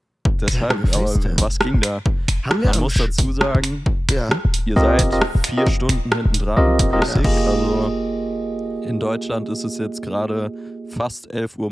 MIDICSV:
0, 0, Header, 1, 4, 480
1, 0, Start_track
1, 0, Key_signature, -4, "minor"
1, 0, Tempo, 451128
1, 268, Time_signature, 4, 2, 24, 8
1, 12424, End_track
2, 0, Start_track
2, 0, Title_t, "Tine electric piano"
2, 0, Program_c, 0, 4
2, 5068, Note_on_c, 0, 60, 92
2, 5068, Note_on_c, 0, 65, 82
2, 5068, Note_on_c, 0, 67, 85
2, 5068, Note_on_c, 0, 70, 82
2, 5068, Note_on_c, 0, 75, 100
2, 5419, Note_off_c, 0, 60, 0
2, 5419, Note_off_c, 0, 65, 0
2, 5419, Note_off_c, 0, 67, 0
2, 5419, Note_off_c, 0, 70, 0
2, 5419, Note_off_c, 0, 75, 0
2, 5453, Note_on_c, 0, 60, 83
2, 5453, Note_on_c, 0, 65, 73
2, 5453, Note_on_c, 0, 67, 72
2, 5453, Note_on_c, 0, 70, 70
2, 5453, Note_on_c, 0, 75, 87
2, 5550, Note_off_c, 0, 60, 0
2, 5551, Note_off_c, 0, 65, 0
2, 5551, Note_off_c, 0, 67, 0
2, 5551, Note_off_c, 0, 70, 0
2, 5551, Note_off_c, 0, 75, 0
2, 5932, Note_on_c, 0, 65, 76
2, 5933, Note_on_c, 0, 60, 83
2, 5933, Note_on_c, 0, 67, 75
2, 5933, Note_on_c, 0, 70, 74
2, 5933, Note_on_c, 0, 75, 90
2, 6030, Note_off_c, 0, 60, 0
2, 6030, Note_off_c, 0, 65, 0
2, 6030, Note_off_c, 0, 67, 0
2, 6030, Note_off_c, 0, 70, 0
2, 6030, Note_off_c, 0, 75, 0
2, 6987, Note_on_c, 0, 75, 97
2, 6988, Note_on_c, 0, 60, 91
2, 6988, Note_on_c, 0, 65, 82
2, 6988, Note_on_c, 0, 67, 85
2, 6988, Note_on_c, 0, 70, 82
2, 7339, Note_off_c, 0, 60, 0
2, 7339, Note_off_c, 0, 65, 0
2, 7339, Note_off_c, 0, 67, 0
2, 7339, Note_off_c, 0, 70, 0
2, 7339, Note_off_c, 0, 75, 0
2, 7374, Note_on_c, 0, 60, 81
2, 7374, Note_on_c, 0, 67, 73
2, 7374, Note_on_c, 0, 70, 76
2, 7374, Note_on_c, 0, 75, 88
2, 7375, Note_on_c, 0, 65, 76
2, 7471, Note_off_c, 0, 60, 0
2, 7471, Note_off_c, 0, 65, 0
2, 7471, Note_off_c, 0, 67, 0
2, 7471, Note_off_c, 0, 70, 0
2, 7471, Note_off_c, 0, 75, 0
2, 7709, Note_on_c, 0, 58, 82
2, 7709, Note_on_c, 0, 65, 75
2, 7709, Note_on_c, 0, 67, 76
2, 7709, Note_on_c, 0, 68, 77
2, 7709, Note_on_c, 0, 75, 93
2, 11703, Note_off_c, 0, 58, 0
2, 11703, Note_off_c, 0, 65, 0
2, 11703, Note_off_c, 0, 67, 0
2, 11703, Note_off_c, 0, 68, 0
2, 11703, Note_off_c, 0, 75, 0
2, 12424, End_track
3, 0, Start_track
3, 0, Title_t, "808-style bass"
3, 0, Program_c, 1, 38
3, 509, Note_on_c, 1, 29, 96
3, 631, Note_off_c, 1, 29, 0
3, 895, Note_on_c, 1, 29, 96
3, 1204, Note_off_c, 1, 29, 0
3, 1229, Note_on_c, 1, 27, 80
3, 1469, Note_on_c, 1, 29, 83
3, 1484, Note_off_c, 1, 27, 0
3, 1816, Note_off_c, 1, 29, 0
3, 1855, Note_on_c, 1, 29, 88
3, 1933, Note_off_c, 1, 29, 0
3, 2429, Note_on_c, 1, 29, 100
3, 2550, Note_off_c, 1, 29, 0
3, 2815, Note_on_c, 1, 29, 98
3, 3124, Note_off_c, 1, 29, 0
3, 3148, Note_on_c, 1, 27, 78
3, 3389, Note_on_c, 1, 29, 80
3, 3405, Note_off_c, 1, 27, 0
3, 3736, Note_off_c, 1, 29, 0
3, 3775, Note_on_c, 1, 29, 93
3, 3853, Note_off_c, 1, 29, 0
3, 4349, Note_on_c, 1, 27, 99
3, 4470, Note_off_c, 1, 27, 0
3, 4734, Note_on_c, 1, 27, 102
3, 5043, Note_off_c, 1, 27, 0
3, 5069, Note_on_c, 1, 36, 83
3, 5308, Note_on_c, 1, 27, 80
3, 5324, Note_off_c, 1, 36, 0
3, 5656, Note_off_c, 1, 27, 0
3, 5694, Note_on_c, 1, 27, 95
3, 5773, Note_off_c, 1, 27, 0
3, 6268, Note_on_c, 1, 27, 105
3, 6390, Note_off_c, 1, 27, 0
3, 6655, Note_on_c, 1, 27, 101
3, 6964, Note_off_c, 1, 27, 0
3, 6989, Note_on_c, 1, 36, 88
3, 7228, Note_on_c, 1, 27, 84
3, 7244, Note_off_c, 1, 36, 0
3, 7576, Note_off_c, 1, 27, 0
3, 7614, Note_on_c, 1, 27, 95
3, 7693, Note_off_c, 1, 27, 0
3, 7709, Note_on_c, 1, 29, 96
3, 9346, Note_off_c, 1, 29, 0
3, 12424, End_track
4, 0, Start_track
4, 0, Title_t, "Drums"
4, 268, Note_on_c, 9, 36, 105
4, 375, Note_off_c, 9, 36, 0
4, 509, Note_on_c, 9, 26, 64
4, 509, Note_on_c, 9, 46, 97
4, 615, Note_off_c, 9, 26, 0
4, 615, Note_off_c, 9, 46, 0
4, 749, Note_on_c, 9, 26, 29
4, 749, Note_on_c, 9, 37, 105
4, 855, Note_off_c, 9, 26, 0
4, 855, Note_off_c, 9, 37, 0
4, 989, Note_on_c, 9, 46, 89
4, 1095, Note_off_c, 9, 46, 0
4, 1468, Note_on_c, 9, 36, 93
4, 1469, Note_on_c, 9, 46, 103
4, 1575, Note_off_c, 9, 36, 0
4, 1575, Note_off_c, 9, 46, 0
4, 1709, Note_on_c, 9, 37, 109
4, 1815, Note_off_c, 9, 37, 0
4, 1949, Note_on_c, 9, 26, 56
4, 1949, Note_on_c, 9, 46, 94
4, 2056, Note_off_c, 9, 26, 0
4, 2056, Note_off_c, 9, 46, 0
4, 2188, Note_on_c, 9, 36, 110
4, 2295, Note_off_c, 9, 36, 0
4, 2429, Note_on_c, 9, 26, 65
4, 2429, Note_on_c, 9, 46, 100
4, 2535, Note_off_c, 9, 26, 0
4, 2535, Note_off_c, 9, 46, 0
4, 2669, Note_on_c, 9, 26, 29
4, 2669, Note_on_c, 9, 37, 106
4, 2775, Note_off_c, 9, 26, 0
4, 2775, Note_off_c, 9, 37, 0
4, 2908, Note_on_c, 9, 46, 88
4, 3015, Note_off_c, 9, 46, 0
4, 3388, Note_on_c, 9, 46, 97
4, 3389, Note_on_c, 9, 36, 100
4, 3494, Note_off_c, 9, 46, 0
4, 3495, Note_off_c, 9, 36, 0
4, 3628, Note_on_c, 9, 37, 119
4, 3734, Note_off_c, 9, 37, 0
4, 3774, Note_on_c, 9, 36, 60
4, 3868, Note_on_c, 9, 26, 58
4, 3868, Note_on_c, 9, 46, 92
4, 3881, Note_off_c, 9, 36, 0
4, 3975, Note_off_c, 9, 26, 0
4, 3975, Note_off_c, 9, 46, 0
4, 4108, Note_on_c, 9, 36, 113
4, 4215, Note_off_c, 9, 36, 0
4, 4348, Note_on_c, 9, 26, 62
4, 4348, Note_on_c, 9, 46, 94
4, 4455, Note_off_c, 9, 26, 0
4, 4455, Note_off_c, 9, 46, 0
4, 4589, Note_on_c, 9, 26, 29
4, 4589, Note_on_c, 9, 37, 111
4, 4695, Note_off_c, 9, 26, 0
4, 4695, Note_off_c, 9, 37, 0
4, 4828, Note_on_c, 9, 46, 83
4, 4935, Note_off_c, 9, 46, 0
4, 5308, Note_on_c, 9, 36, 102
4, 5309, Note_on_c, 9, 46, 97
4, 5414, Note_off_c, 9, 36, 0
4, 5415, Note_off_c, 9, 46, 0
4, 5549, Note_on_c, 9, 37, 124
4, 5655, Note_off_c, 9, 37, 0
4, 5789, Note_on_c, 9, 26, 57
4, 5789, Note_on_c, 9, 46, 91
4, 5895, Note_off_c, 9, 26, 0
4, 5895, Note_off_c, 9, 46, 0
4, 6028, Note_on_c, 9, 36, 111
4, 6134, Note_off_c, 9, 36, 0
4, 6269, Note_on_c, 9, 26, 62
4, 6269, Note_on_c, 9, 46, 93
4, 6375, Note_off_c, 9, 26, 0
4, 6375, Note_off_c, 9, 46, 0
4, 6509, Note_on_c, 9, 26, 29
4, 6509, Note_on_c, 9, 37, 115
4, 6615, Note_off_c, 9, 26, 0
4, 6615, Note_off_c, 9, 37, 0
4, 6749, Note_on_c, 9, 46, 86
4, 6855, Note_off_c, 9, 46, 0
4, 7228, Note_on_c, 9, 36, 104
4, 7228, Note_on_c, 9, 46, 96
4, 7335, Note_off_c, 9, 36, 0
4, 7335, Note_off_c, 9, 46, 0
4, 7468, Note_on_c, 9, 37, 126
4, 7575, Note_off_c, 9, 37, 0
4, 7614, Note_on_c, 9, 36, 66
4, 7708, Note_off_c, 9, 36, 0
4, 7708, Note_on_c, 9, 36, 109
4, 7708, Note_on_c, 9, 49, 84
4, 7814, Note_off_c, 9, 49, 0
4, 7815, Note_off_c, 9, 36, 0
4, 12424, End_track
0, 0, End_of_file